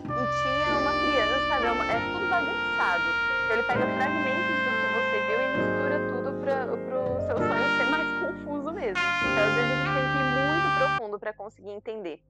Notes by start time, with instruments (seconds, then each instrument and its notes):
0.05 upright bass C2
0.10 muted trumpet D5
0.66 grand piano F3 A#3 D4 D#4
0.71 grand piano G4
1.59 grand piano A#3 C4 D4 F4
1.64 muted trumpet A4
1.90 upright bass G1
1.94 muted trumpet A#4
2.38 grand piano A4
2.82 grand piano A#4
3.30 grand piano C5
3.42 muted upright bass stroke
3.69 upright bass A1, grand piano G3 A3
3.75 grand piano C4 D#4, muted trumpet C5
3.80 grand piano G4
4.68 grand piano A4
4.97 grand piano C5
5.28 grand piano D5
5.55 upright bass G#1, grand piano F#3 A#3 C4
5.59 grand piano D#4 G#4
6.51 grand piano A#4
6.72 grand piano C5
6.95 grand piano D5
7.06 upright bass F#1
7.18 grand piano D#5
7.37 upright bass G1, grand piano G3 A#3 D4 F4 A#4, muted trumpet A#4
8.95 muted trumpet F4
9.21 upright bass D2, grand piano A#3 C4 D4
9.25 grand piano G4
9.86 muted trumpet G4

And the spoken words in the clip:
e tinha uma criança, sabe? É, é tudo bagunçado. Então, ele pega fragmentos do que você viu e mistura tudo para pro seu sonho ser mais confuso mesmo. Então, às vezes, a gente tem que ir muito profundo para conseguir entender.